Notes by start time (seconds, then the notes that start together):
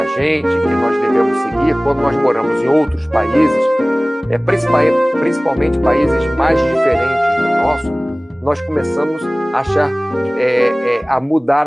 Already playing: G4 C#5
0.19 F2
0.44 C#4 A#4
0.63 G#3 C4 D#4 F4 G#4
1.08 G#3 C4 D#4 F4 G4
1.51 A#1 A#3 F4
1.97 F3 A#3 D4 F4 G#4
2.42 F3 A#3 D4 F4 A#4
2.87 D#2
3.12 F4 C#5
3.32 G3 A#3 C#4 D#4 C5
3.79 G3 A#3 C#4 D#4 A#4
4.23 A#1
4.48 F4 D5
4.61 F4 D5
4.66 F3 A#3 C4 D4 F4 C5
5.13 F3 A#3 C4 D4 A#4
5.55 C2 F3 G#3 C4 F4
5.83 D#4 C5
6.02 C2 E3 G3 C4 E4
6.06 A#4
6.38 E4 C5
6.48 E3 G3 C4 E4 C5
6.72 G4 E5
6.92 F2 G#4 F5
7.37 F3 G#3 C4 D#4
7.63 C2
7.83 D#2 F3 G#3 C4 D#4
8.08 F2
8.30 F2
8.56 C5
8.69 C5
8.75 F3 G#3 C4 F4 A#4
9.21 F3 G#3 C4 F4 G#4
9.66 G2 G4
10.11 G3 A#3 C#4 G4 A#4
10.57 G3 A#3 C#4 G4 C#5
11.02 F2